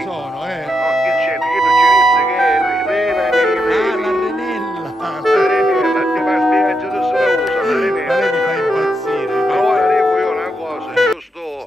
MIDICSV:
0, 0, Header, 1, 3, 480
1, 0, Start_track
1, 0, Tempo, 477707
1, 438, Time_signature, 2, 2, 24, 8
1, 11180, End_track
2, 0, Start_track
2, 0, Title_t, "Clarinet"
2, 0, Program_c, 0, 71
2, 0, Note_on_c, 0, 64, 80
2, 112, Note_off_c, 0, 64, 0
2, 681, Note_on_c, 0, 76, 100
2, 1364, Note_off_c, 0, 76, 0
2, 1424, Note_on_c, 0, 83, 127
2, 2339, Note_off_c, 0, 83, 0
2, 2398, Note_on_c, 0, 79, 103
2, 2637, Note_on_c, 0, 78, 90
2, 2652, Note_off_c, 0, 79, 0
2, 2864, Note_off_c, 0, 78, 0
2, 2880, Note_on_c, 0, 75, 89
2, 3314, Note_off_c, 0, 75, 0
2, 3336, Note_on_c, 0, 71, 116
2, 3462, Note_on_c, 0, 69, 99
2, 3477, Note_off_c, 0, 71, 0
2, 3571, Note_off_c, 0, 69, 0
2, 3577, Note_on_c, 0, 69, 91
2, 3824, Note_on_c, 0, 67, 96
2, 3839, Note_off_c, 0, 69, 0
2, 3935, Note_off_c, 0, 67, 0
2, 3941, Note_on_c, 0, 66, 85
2, 4049, Note_off_c, 0, 66, 0
2, 4063, Note_on_c, 0, 66, 95
2, 4282, Note_off_c, 0, 66, 0
2, 4306, Note_on_c, 0, 64, 83
2, 4980, Note_off_c, 0, 64, 0
2, 5271, Note_on_c, 0, 69, 115
2, 5383, Note_on_c, 0, 67, 105
2, 5398, Note_off_c, 0, 69, 0
2, 5498, Note_off_c, 0, 67, 0
2, 5509, Note_on_c, 0, 67, 97
2, 5746, Note_on_c, 0, 66, 95
2, 5761, Note_off_c, 0, 67, 0
2, 5850, Note_off_c, 0, 66, 0
2, 5856, Note_on_c, 0, 64, 106
2, 5963, Note_off_c, 0, 64, 0
2, 5969, Note_on_c, 0, 64, 85
2, 6209, Note_on_c, 0, 63, 96
2, 6224, Note_off_c, 0, 64, 0
2, 6930, Note_off_c, 0, 63, 0
2, 7165, Note_on_c, 0, 72, 111
2, 7295, Note_on_c, 0, 71, 109
2, 7310, Note_off_c, 0, 72, 0
2, 7405, Note_off_c, 0, 71, 0
2, 7411, Note_on_c, 0, 71, 88
2, 7652, Note_on_c, 0, 69, 98
2, 7667, Note_off_c, 0, 71, 0
2, 7771, Note_on_c, 0, 67, 95
2, 7786, Note_off_c, 0, 69, 0
2, 8010, Note_off_c, 0, 67, 0
2, 8131, Note_on_c, 0, 72, 108
2, 8242, Note_off_c, 0, 72, 0
2, 8254, Note_on_c, 0, 71, 104
2, 8357, Note_off_c, 0, 71, 0
2, 8363, Note_on_c, 0, 71, 102
2, 8605, Note_on_c, 0, 69, 93
2, 8620, Note_off_c, 0, 71, 0
2, 8733, Note_on_c, 0, 67, 106
2, 8748, Note_off_c, 0, 69, 0
2, 8969, Note_off_c, 0, 67, 0
2, 9093, Note_on_c, 0, 69, 93
2, 9211, Note_on_c, 0, 67, 78
2, 9226, Note_off_c, 0, 69, 0
2, 9320, Note_off_c, 0, 67, 0
2, 9326, Note_on_c, 0, 67, 93
2, 9548, Note_off_c, 0, 67, 0
2, 9572, Note_on_c, 0, 67, 89
2, 9815, Note_on_c, 0, 69, 89
2, 9830, Note_off_c, 0, 67, 0
2, 10525, Note_off_c, 0, 69, 0
2, 11019, Note_on_c, 0, 71, 114
2, 11128, Note_on_c, 0, 69, 104
2, 11143, Note_off_c, 0, 71, 0
2, 11180, Note_off_c, 0, 69, 0
2, 11180, End_track
3, 0, Start_track
3, 0, Title_t, "Hammered dulcimer"
3, 0, Program_c, 1, 15
3, 0, Note_on_c, 1, 48, 67
3, 0, Note_on_c, 1, 55, 58
3, 172, Note_off_c, 1, 55, 0
3, 184, Note_on_c, 1, 55, 64
3, 187, Note_on_c, 1, 60, 57
3, 191, Note_on_c, 1, 64, 72
3, 312, Note_off_c, 1, 60, 0
3, 314, Note_off_c, 1, 64, 0
3, 402, Note_off_c, 1, 48, 0
3, 414, Note_on_c, 1, 48, 92
3, 641, Note_off_c, 1, 55, 0
3, 653, Note_on_c, 1, 55, 70
3, 657, Note_on_c, 1, 60, 55
3, 663, Note_on_c, 1, 63, 74
3, 789, Note_off_c, 1, 60, 0
3, 792, Note_off_c, 1, 63, 0
3, 895, Note_off_c, 1, 48, 0
3, 907, Note_on_c, 1, 48, 73
3, 1127, Note_off_c, 1, 55, 0
3, 1139, Note_on_c, 1, 55, 58
3, 1146, Note_on_c, 1, 63, 71
3, 1147, Note_on_c, 1, 60, 65
3, 1275, Note_off_c, 1, 63, 0
3, 1276, Note_off_c, 1, 60, 0
3, 1386, Note_on_c, 1, 52, 69
3, 1454, Note_off_c, 1, 48, 0
3, 1454, Note_off_c, 1, 55, 0
3, 1627, Note_on_c, 1, 55, 71
3, 1634, Note_on_c, 1, 59, 59
3, 1636, Note_on_c, 1, 64, 79
3, 1761, Note_off_c, 1, 59, 0
3, 1761, Note_off_c, 1, 64, 0
3, 1882, Note_on_c, 1, 47, 76
3, 1937, Note_off_c, 1, 52, 0
3, 2118, Note_off_c, 1, 55, 0
3, 2130, Note_on_c, 1, 55, 86
3, 2134, Note_on_c, 1, 59, 67
3, 2141, Note_on_c, 1, 64, 94
3, 2251, Note_off_c, 1, 59, 0
3, 2255, Note_off_c, 1, 64, 0
3, 2378, Note_on_c, 1, 45, 71
3, 2419, Note_off_c, 1, 47, 0
3, 2419, Note_off_c, 1, 55, 0
3, 2605, Note_on_c, 1, 57, 77
3, 2607, Note_on_c, 1, 60, 64
3, 2613, Note_on_c, 1, 64, 85
3, 2728, Note_off_c, 1, 57, 0
3, 2729, Note_off_c, 1, 60, 0
3, 2732, Note_off_c, 1, 64, 0
3, 2847, Note_off_c, 1, 45, 0
3, 2859, Note_on_c, 1, 45, 76
3, 3094, Note_on_c, 1, 57, 64
3, 3099, Note_on_c, 1, 60, 68
3, 3105, Note_on_c, 1, 66, 83
3, 3213, Note_off_c, 1, 57, 0
3, 3215, Note_off_c, 1, 60, 0
3, 3218, Note_off_c, 1, 66, 0
3, 3332, Note_off_c, 1, 45, 0
3, 3344, Note_on_c, 1, 45, 77
3, 3576, Note_on_c, 1, 57, 75
3, 3579, Note_on_c, 1, 60, 60
3, 3584, Note_on_c, 1, 64, 82
3, 3694, Note_off_c, 1, 57, 0
3, 3696, Note_off_c, 1, 60, 0
3, 3698, Note_off_c, 1, 64, 0
3, 3822, Note_off_c, 1, 45, 0
3, 3834, Note_on_c, 1, 45, 79
3, 4064, Note_on_c, 1, 57, 67
3, 4069, Note_on_c, 1, 60, 62
3, 4075, Note_on_c, 1, 64, 74
3, 4179, Note_off_c, 1, 57, 0
3, 4181, Note_off_c, 1, 60, 0
3, 4184, Note_off_c, 1, 64, 0
3, 4299, Note_off_c, 1, 45, 0
3, 4311, Note_on_c, 1, 45, 74
3, 4532, Note_on_c, 1, 57, 71
3, 4534, Note_on_c, 1, 60, 68
3, 4537, Note_on_c, 1, 64, 81
3, 4653, Note_off_c, 1, 57, 0
3, 4654, Note_off_c, 1, 60, 0
3, 4655, Note_off_c, 1, 64, 0
3, 4775, Note_off_c, 1, 45, 0
3, 4787, Note_on_c, 1, 45, 85
3, 5018, Note_on_c, 1, 57, 84
3, 5020, Note_on_c, 1, 60, 65
3, 5023, Note_on_c, 1, 67, 95
3, 5137, Note_off_c, 1, 57, 0
3, 5137, Note_off_c, 1, 60, 0
3, 5138, Note_off_c, 1, 67, 0
3, 5259, Note_on_c, 1, 47, 74
3, 5304, Note_off_c, 1, 45, 0
3, 5492, Note_on_c, 1, 54, 71
3, 5496, Note_on_c, 1, 63, 87
3, 5497, Note_on_c, 1, 59, 64
3, 5615, Note_off_c, 1, 59, 0
3, 5615, Note_off_c, 1, 63, 0
3, 5724, Note_off_c, 1, 47, 0
3, 5736, Note_on_c, 1, 47, 83
3, 5947, Note_off_c, 1, 54, 0
3, 5959, Note_on_c, 1, 54, 72
3, 5962, Note_on_c, 1, 59, 64
3, 5964, Note_on_c, 1, 63, 74
3, 6087, Note_off_c, 1, 59, 0
3, 6089, Note_off_c, 1, 63, 0
3, 6190, Note_off_c, 1, 47, 0
3, 6202, Note_on_c, 1, 47, 78
3, 6432, Note_off_c, 1, 54, 0
3, 6444, Note_on_c, 1, 54, 68
3, 6449, Note_on_c, 1, 59, 68
3, 6455, Note_on_c, 1, 63, 82
3, 6571, Note_off_c, 1, 59, 0
3, 6574, Note_off_c, 1, 63, 0
3, 6678, Note_off_c, 1, 47, 0
3, 6690, Note_on_c, 1, 47, 80
3, 6921, Note_off_c, 1, 54, 0
3, 6932, Note_on_c, 1, 54, 70
3, 6935, Note_on_c, 1, 59, 74
3, 6943, Note_on_c, 1, 63, 89
3, 7053, Note_off_c, 1, 59, 0
3, 7057, Note_off_c, 1, 63, 0
3, 7176, Note_on_c, 1, 48, 65
3, 7222, Note_off_c, 1, 47, 0
3, 7222, Note_off_c, 1, 54, 0
3, 7414, Note_on_c, 1, 55, 73
3, 7417, Note_on_c, 1, 60, 74
3, 7420, Note_on_c, 1, 64, 78
3, 7534, Note_off_c, 1, 60, 0
3, 7535, Note_off_c, 1, 64, 0
3, 7643, Note_off_c, 1, 48, 0
3, 7655, Note_on_c, 1, 48, 77
3, 7883, Note_off_c, 1, 55, 0
3, 7895, Note_on_c, 1, 55, 59
3, 7901, Note_on_c, 1, 60, 63
3, 7902, Note_on_c, 1, 67, 69
3, 8015, Note_off_c, 1, 60, 0
3, 8016, Note_off_c, 1, 67, 0
3, 8122, Note_off_c, 1, 48, 0
3, 8134, Note_on_c, 1, 48, 78
3, 8365, Note_off_c, 1, 55, 0
3, 8377, Note_on_c, 1, 55, 68
3, 8377, Note_on_c, 1, 60, 67
3, 8386, Note_on_c, 1, 64, 81
3, 8492, Note_off_c, 1, 60, 0
3, 8497, Note_off_c, 1, 64, 0
3, 8606, Note_off_c, 1, 48, 0
3, 8618, Note_on_c, 1, 48, 82
3, 8839, Note_off_c, 1, 55, 0
3, 8851, Note_on_c, 1, 55, 68
3, 8860, Note_on_c, 1, 64, 70
3, 8861, Note_on_c, 1, 60, 65
3, 8973, Note_off_c, 1, 64, 0
3, 8974, Note_off_c, 1, 60, 0
3, 9079, Note_on_c, 1, 52, 79
3, 9137, Note_off_c, 1, 48, 0
3, 9137, Note_off_c, 1, 55, 0
3, 9317, Note_on_c, 1, 55, 77
3, 9322, Note_on_c, 1, 59, 73
3, 9327, Note_on_c, 1, 64, 86
3, 9444, Note_off_c, 1, 59, 0
3, 9446, Note_off_c, 1, 64, 0
3, 9565, Note_on_c, 1, 47, 80
3, 9615, Note_off_c, 1, 52, 0
3, 9790, Note_off_c, 1, 55, 0
3, 9802, Note_on_c, 1, 55, 71
3, 9804, Note_on_c, 1, 59, 62
3, 9808, Note_on_c, 1, 64, 75
3, 9923, Note_off_c, 1, 59, 0
3, 9925, Note_off_c, 1, 64, 0
3, 10032, Note_on_c, 1, 45, 73
3, 10093, Note_off_c, 1, 47, 0
3, 10093, Note_off_c, 1, 55, 0
3, 10273, Note_on_c, 1, 57, 76
3, 10277, Note_on_c, 1, 60, 69
3, 10280, Note_on_c, 1, 64, 79
3, 10397, Note_off_c, 1, 57, 0
3, 10398, Note_off_c, 1, 60, 0
3, 10400, Note_off_c, 1, 64, 0
3, 10494, Note_off_c, 1, 45, 0
3, 10506, Note_on_c, 1, 45, 92
3, 10747, Note_on_c, 1, 57, 72
3, 10753, Note_on_c, 1, 60, 78
3, 10759, Note_on_c, 1, 63, 75
3, 10872, Note_off_c, 1, 57, 0
3, 10875, Note_off_c, 1, 60, 0
3, 10878, Note_off_c, 1, 63, 0
3, 10980, Note_off_c, 1, 45, 0
3, 10992, Note_on_c, 1, 45, 79
3, 11180, Note_off_c, 1, 45, 0
3, 11180, End_track
0, 0, End_of_file